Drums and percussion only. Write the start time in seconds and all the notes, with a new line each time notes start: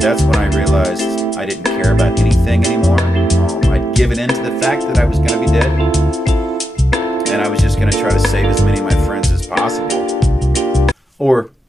0.01 shaker
0.18 open hi-hat, shaker
0.33 kick, cross-stick, open hi-hat, shaker
0.52 open hi-hat, shaker
0.67 shaker
0.85 open hi-hat, shaker
0.99 open hi-hat, shaker
1.18 open hi-hat, shaker
1.33 shaker
1.50 open hi-hat, shaker
1.66 cross-stick, open hi-hat, shaker
1.84 open hi-hat, shaker
1.99 shaker
2.17 open hi-hat, shaker
2.31 kick, shaker
2.64 open hi-hat, shaker
2.84 shaker
2.98 cross-stick, shaker
3.30 open hi-hat, shaker
3.49 shaker
3.63 kick, shaker
3.96 kick, open hi-hat, shaker
4.15 shaker
4.29 cross-stick, shaker
4.62 open hi-hat, shaker
4.81 shaker
4.95 kick, shaker
5.28 open hi-hat, shaker
5.47 shaker
5.61 cross-stick, shaker
5.94 open hi-hat, shaker
6.13 shaker
6.27 kick, shaker
6.60 open hi-hat, shaker
6.79 shaker
6.93 cross-stick, shaker
7.26 open hi-hat, shaker
7.44 shaker
7.59 kick, shaker
7.92 open hi-hat, shaker
8.10 shaker
8.25 cross-stick, shaker
8.57 open hi-hat, shaker
8.76 shaker
8.90 kick, shaker
9.23 kick, open hi-hat, shaker
9.42 shaker
9.57 cross-stick, shaker
9.90 open hi-hat, shaker
10.09 shaker
10.22 kick, shaker
10.42 shaker
10.55 open hi-hat, shaker
10.75 shaker
10.89 cross-stick, shaker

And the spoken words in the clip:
That's when i realized i didn't care about anything anymore um, i'd given in to the fact that i was going to be dead and I was just going to try to save as many of my friends as possible, or